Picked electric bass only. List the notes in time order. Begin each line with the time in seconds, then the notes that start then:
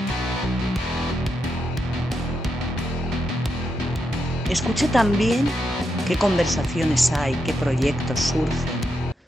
0.09 B1
0.43 B1
0.76 E1
1.44 E1
1.78 E1
2.10 E1
2.45 E1
2.76 E1
3.46 E1
3.78 E1
4.11 E1
4.47 E1
4.78 A1
5.46 B1
5.79 F2
6.14 E1
6.82 E1
7.16 E1
7.49 E1
7.82 E1
8.17 E1
8.83 E1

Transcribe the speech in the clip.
Escucha también qué conversaciones hay, qué proyectos surgen.